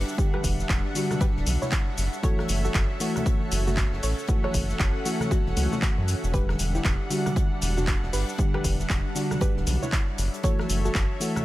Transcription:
Already playing: analog synth pad G3 D4 F#5, ambient pad G3 D4 E5 F#5, synth pluck G4 B4
0.08 shaker
0.18 fm electric piano D3 G3 G4, kick, closed hi-hat, shaker
0.34 synth pluck G4 B4, cross-stick, high conga
0.44 analog synth bass E1, kick, closed hi-hat, open hi-hat, shaker
0.59 snare, shaker
0.69 analog synth bass E1, kick, snare, clap, closed hi-hat, shaker
0.94 fm electric piano D3 G3 F#4, closed hi-hat, open hi-hat, shaker
1.11 cross-stick, snare, high conga, low conga, shaker
1.20 synth pluck G4 B4, kick, closed hi-hat, shaker
1.36 analog synth bass D1, snare
1.46 analog synth bass B1, closed hi-hat, open hi-hat, high conga, shaker
1.62 synth pluck E4 C#5, snare, low conga, shaker
1.71 kick, snare, clap, closed hi-hat, shaker
1.97 analog synth bass F#1, ambient pad C#4, analog synth pad A4 C#5 E5, closed hi-hat, open hi-hat, shaker
2.13 closed hi-hat, shaker
2.20 fm electric piano E3 A3 F#4, ambient pad A4, synth pluck A4 C#5, kick, closed hi-hat, shaker
2.39 cross-stick, snare, high conga
2.48 analog synth bass F#1, closed hi-hat, open hi-hat, shaker
2.64 synth pluck F#4 A4, snare, shaker
2.74 analog synth bass F#1, kick, snare, clap, closed hi-hat, shaker
3.00 fm electric piano E3 A3 F#4, closed hi-hat, open hi-hat, shaker
3.16 cross-stick, closed hi-hat, high conga, low conga, shaker
3.26 kick, closed hi-hat, shaker
3.51 analog synth bass F#1, closed hi-hat, open hi-hat, shaker
3.67 synth pluck A3 F#4, snare, low conga, shaker
3.77 kick, snare, clap, closed hi-hat, shaker
3.93 analog synth bass F#1, snare
4.03 analog synth bass A1, synth pluck A4 C#5, analog synth pad F#5, open hi-hat, shaker
4.19 shaker
4.27 fm electric piano E3 A3 F#4, kick, closed hi-hat, shaker
4.44 synth pluck A4 C#5, cross-stick, high conga
4.54 analog synth bass F#1, kick, closed hi-hat, open hi-hat, shaker
4.70 snare, shaker
4.79 analog synth bass F#1, kick, snare, clap, closed hi-hat, shaker
5.05 fm electric piano E3 A3 F#4, closed hi-hat, open hi-hat, shaker
5.20 cross-stick, snare, high conga, low conga, shaker
5.31 synth pluck A3 F#4, kick, closed hi-hat, shaker
5.46 analog synth bass E1, snare
5.56 analog synth bass C#2, fm electric piano E3 A3 F#4, closed hi-hat, open hi-hat, high conga, shaker
5.72 synth pluck A3 F#4, snare, low conga, shaker
5.82 kick, snare, clap, closed hi-hat, shaker
5.98 analog synth bass F#2
6.08 closed hi-hat, open hi-hat, shaker
6.24 analog synth bass E1, closed hi-hat, shaker
6.33 fm electric piano D3 G3 G4, analog synth pad G3 D4 F#5, ambient pad D4, synth pluck G4 B4, kick, closed hi-hat, shaker
6.49 cross-stick, snare, high conga
6.59 analog synth bass E1, ambient pad G3, closed hi-hat, open hi-hat, shaker
6.75 synth pluck E4 G4, snare, shaker
6.85 analog synth bass E1, kick, snare, clap, closed hi-hat, shaker
7.10 fm electric piano D3 G3 F#4, closed hi-hat, open hi-hat, shaker
7.26 cross-stick, closed hi-hat, high conga, low conga, shaker
7.36 kick, closed hi-hat, shaker
7.61 analog synth bass E1, closed hi-hat, open hi-hat, shaker
7.77 synth pluck D4 F#4, snare, low conga, shaker
7.87 kick, snare, clap, closed hi-hat, shaker
8.03 analog synth bass E1, snare
8.13 analog synth bass G1, synth pluck G4 B4, open hi-hat, shaker
8.29 shaker
8.38 fm electric piano D3 G3 G4, kick, closed hi-hat, shaker
8.54 synth pluck G4 B4, cross-stick, high conga
8.64 analog synth bass E1, kick, closed hi-hat, open hi-hat, shaker
8.80 snare, shaker
8.90 analog synth bass E1, kick, snare, clap, closed hi-hat, shaker
9.15 fm electric piano D3 G3 F#4, closed hi-hat, open hi-hat, shaker
9.31 cross-stick, snare, high conga, low conga, shaker
9.41 synth pluck G4 B4, kick, closed hi-hat, shaker
9.57 analog synth bass D1, snare
9.67 analog synth bass B1, closed hi-hat, open hi-hat, high conga, shaker
9.82 synth pluck E4 C#5, snare, low conga, shaker
9.92 kick, snare, clap, closed hi-hat, shaker
10.18 analog synth bass F#1, ambient pad C#4, analog synth pad A4 C#5 E5, closed hi-hat, open hi-hat, shaker
10.34 closed hi-hat, shaker
10.43 fm electric piano E3 A3 F#4, synth pluck A4 C#5, kick, closed hi-hat, shaker
10.59 cross-stick, snare, high conga
10.68 analog synth bass F#1, ambient pad A4, closed hi-hat, open hi-hat, shaker
10.85 synth pluck F#4 A4, snare, shaker
10.95 analog synth bass F#1, kick, snare, clap, closed hi-hat, shaker
11.20 fm electric piano E3 A3 F#4, closed hi-hat, open hi-hat, shaker
11.36 cross-stick, closed hi-hat, high conga, low conga, shaker

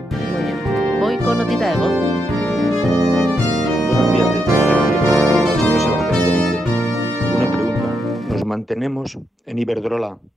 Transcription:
Already playing: trombone section F3
0.10 tuba D2, euphonium A#3, trombone section A#3, woodwind section F4 A#4, trumpet section G4, concert bass drum, snare, crash
0.38 french horn section F3 A#3 D4
0.52 trumpet section F4
0.65 tuba D2, euphonium G4, trumpet section C5, concert bass drum, snare
0.92 french horn section F3 A#3 D4
1.06 trumpet section A#4, snare
1.18 tuba A#1, trombone section F3 D4, euphonium F4, woodwind section D5, trumpet section D5, concert bass drum, snare
1.46 french horn section F3 A#3 D4, trumpet section C5, snare
1.61 snare
1.74 tuba F2, euphonium G4, concert bass drum, snare
2.01 french horn section F3 A#3 D4, euphonium F4, snare
2.15 snare
2.28 tuba A#1, trombone section G#3, euphonium D4, woodwind section G#4, trumpet section A#4, concert bass drum, snare, crash
2.57 french horn section G#3 A#3 D4
2.70 trumpet section G#4
2.83 tuba F2, euphonium C4, trumpet section D#5, concert bass drum, snare
3.11 french horn section G#3 A#3 D4
3.24 trumpet section D5, snare
3.36 tuba D#2, trombone section F#3 D#4, euphonium A#3, woodwind section F#4 D#5, trumpet section F5, concert bass drum, snare
3.64 french horn section F#3 A#3 D#4, trumpet section D#5, snare
3.79 snare
3.92 tuba A#1, euphonium C4, concert bass drum, snare
4.19 french horn section F#3 A#3 D#4, euphonium A#3, snare
4.33 snare
4.46 tuba D2, trombone section F3 D4, euphonium F4, woodwind section F4 D5, trumpet section G4, concert bass drum, snare, crash
4.74 french horn section F3 A#3 F4
4.90 trumpet section F4
5.01 tuba D2, woodwind section F4 D5, trumpet section A#4, concert bass drum, snare
5.29 french horn section F3 A#3 F4
5.42 trumpet section A4, snare
5.55 tuba D#2, trombone section G3 D#4, euphonium D#4, woodwind section G4 D#5, trumpet section C5, concert bass drum, snare
5.83 french horn section G3 A#3 D#4, snare
5.97 trumpet section A#4, snare
6.11 tuba F2, trombone section F3, woodwind section F4 D#5, trumpet section A4, concert bass drum, snare
6.38 french horn section F3 C4 D#4, snare
6.51 trumpet section A4, snare
6.64 tuba A#2, trombone section F3 D4, euphonium D4, woodwind section F4 D5, trumpet section A#4, concert bass drum, snare, crash
6.93 french horn section F3 A#3 D4
7.20 tuba F2, trombone section G3, concert bass drum, snare
7.47 french horn section F3 A#3 D4
7.61 trombone section F3, snare
7.75 tuba A#2, trombone section C4, concert bass drum, snare
8.02 french horn section F3 A#3 D4
8.16 trombone section A#3
8.29 tuba F2, trombone section D4, concert bass drum, snare

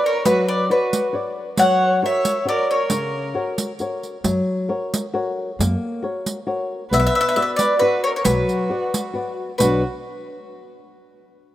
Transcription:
Already playing: nylon-string guitar B4 C#5 D5
0.06 violin A#4, mandolin C#5
0.25 nylon-string guitar F#3, violin F#4, mandolin B4, riq
0.49 violin B4, mandolin D5
0.70 violin F#4, nylon-string guitar B4 C#5 D5, mandolin B4
0.93 riq
1.13 nylon-string guitar B4 C#5 D5
1.57 nylon-string guitar F#3, violin C#5, mandolin F#5, riq
2.02 nylon-string guitar F#4 A#4 C#5, violin C#5, mandolin E5
2.25 riq
2.45 nylon-string guitar F#4 A#4 C#5, mandolin D5
2.50 violin A#4
2.71 violin A#4, mandolin C#5
2.90 nylon-string guitar C#3, riq
3.34 nylon-string guitar F#4 A#4 C#5
3.58 riq
3.79 nylon-string guitar F#4 A#4 C#5, riq
4.03 riq
4.24 upright bass F#2, nylon-string guitar F#3, riq
4.69 nylon-string guitar F#4 A#4 C#5
4.94 riq
5.13 nylon-string guitar F#4 A#4 C#5
5.59 upright bass F#2, nylon-string guitar A#3, riq
6.02 nylon-string guitar F#4 A#4 C#5
6.26 riq
6.47 nylon-string guitar F#4 A#4 C#5
6.90 upright bass B1, nylon-string guitar B3, violin B4, mandolin E5, riq
7.00 mandolin E5
7.07 mandolin E5
7.15 mandolin E5
7.21 mandolin E5
7.29 mandolin E5
7.36 nylon-string guitar F#4 B4 D5, mandolin E5
7.42 mandolin E5
7.56 violin B4, mandolin D5, riq
7.79 violin F#4, nylon-string guitar F#4 B4 D5, mandolin B4
8.04 violin A#4, mandolin C#5
8.16 violin A#4, mandolin C#5
8.25 upright bass B1, nylon-string guitar F#3, violin F#4, mandolin B4, riq
8.49 riq
8.70 nylon-string guitar F#4 B4 D5
8.94 riq
9.14 nylon-string guitar F#4 B4 D5
9.58 upright bass B1, nylon-string guitar B2 F#3 B3 D4 F#4, violin F#4, mandolin B4, riq

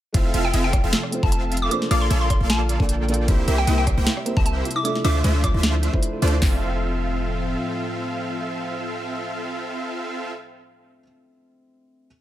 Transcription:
0.12 808-style bass F1, analog synth pad C3 F3 A4, felt piano A3 C4 E4 F4 C5, supersaw synth C4 F4 A4 E5 F5, kick, closed hi-hat
0.34 808-style bass F1, supersaw synth C4 F4 A4 E5 F5, closed hi-hat
0.45 synth pluck G5
0.54 808-style bass F1, supersaw synth C4 F4 A4 E5 F5, closed hi-hat
0.64 synth pluck G5
0.73 synth pluck G5, kick, cross-stick, closed hi-hat
0.84 808-style bass F1, supersaw synth C4 F4 A4 E5 F5
0.93 snare, closed hi-hat
1.03 cross-stick
1.10 felt piano A3 C4 F4, closed hi-hat
1.14 felt piano C5
1.23 808-style bass F1, supersaw synth C4 F4 A4 E5 F5, synth pluck A5, kick
1.32 synth pluck A5, closed hi-hat
1.52 closed hi-hat
1.57 closed hi-hat
1.62 synth pluck D6
1.69 analog synth pad D3 A#3 F4, felt piano A#3 D4 F4 A4 C5, synth pluck D6, closed hi-hat
1.82 snare
1.91 808-style bass A#1, supersaw synth A#3 F4 A4 D5 F5, synth pluck D6, closed hi-hat
2.01 synth pluck C6
2.10 808-style bass A#1, supersaw synth A#3 F4 A4 D5 F5, closed hi-hat
2.21 synth pluck C6
2.30 synth pluck C6, kick, cross-stick, closed hi-hat
2.41 808-style bass A#1, supersaw synth A#3 F4 A4 D5 F5
2.50 synth pluck A5, snare, closed hi-hat
2.69 closed hi-hat
2.79 808-style bass A#1, felt piano A#3 D4 F4 A4 D5, supersaw synth A#3 D5 G5, kick
2.89 closed hi-hat
3.08 felt piano A#3 D4 F4 A4 D5, closed hi-hat
3.14 closed hi-hat
3.26 808-style bass C2, analog synth pad C3 G3 E5, felt piano A#3 C4 E4 G4 C5, supersaw synth A#3 E4 G4 C5 E5, synth arpeggio sound E4, kick, closed hi-hat
3.39 synth arpeggio sound G4
3.48 808-style bass C2, supersaw synth A#3 E4 G4 C5 E5, synth arpeggio sound A#4, closed hi-hat
3.58 synth arpeggio sound C5, synth pluck G5
3.67 808-style bass C2, supersaw synth A#3 E4 G4 C5 E5, synth arpeggio sound E5, closed hi-hat
3.78 synth arpeggio sound C5, synth pluck G5
3.87 synth pluck G5, kick, cross-stick, closed hi-hat
3.97 808-style bass C2, supersaw synth A#3 E4 G4 C5 G5, synth arpeggio sound G4
4.07 synth arpeggio sound E4, snare, closed hi-hat
4.17 synth arpeggio sound G4, cross-stick
4.25 felt piano A#3 C4 E4 G4 C5, synth arpeggio sound A#4, closed hi-hat
4.37 808-style bass C2, supersaw synth A#3 E4 G4 C5 E5, synth pluck A5, kick
4.46 synth arpeggio sound E5, synth pluck A5, closed hi-hat
4.56 synth arpeggio sound C5
4.65 analog synth pad F3 D4, synth arpeggio sound F4, closed hi-hat
4.71 closed hi-hat
4.76 synth arpeggio sound E4, synth pluck D6
4.83 felt piano A3 D4 F4 A4 E5, synth arpeggio sound D4, synth pluck D6, closed hi-hat
4.96 synth arpeggio sound E4, snare
5.04 808-style bass D2, supersaw synth A3 D4 F4 C5 E5, synth arpeggio sound F4, synth pluck D6, closed hi-hat
5.15 synth arpeggio sound A4
5.24 808-style bass D2, supersaw synth A3 D4 F4 C5 E5, synth arpeggio sound C5, closed hi-hat
5.35 synth arpeggio sound A4
5.44 synth arpeggio sound F4, synth pluck D6, kick, cross-stick, closed hi-hat
5.54 808-style bass D2, supersaw synth A3 D4 F4 C5 E5, synth arpeggio sound E4
5.63 synth arpeggio sound D4, snare, closed hi-hat
5.74 synth arpeggio sound E4
5.83 synth arpeggio sound F4, closed hi-hat
5.93 felt piano A3 D4 E4 F4 C5, synth arpeggio sound A4, kick
6.03 synth arpeggio sound C5, closed hi-hat
6.13 synth arpeggio sound A4
6.21 808-style bass D2, felt piano A3 D4 E4 F4 C5, supersaw synth A3 D4 F4 C5 D5, synth arpeggio sound F4, closed hi-hat
6.27 closed hi-hat
6.33 synth arpeggio sound E4
6.39 808-style bass F1, analog synth pad A2 F3 C4, felt piano A3 C4, supersaw synth C4 F4 A4, synth arpeggio sound E4, kick, snare, open hi-hat
6.43 felt piano F4 C5

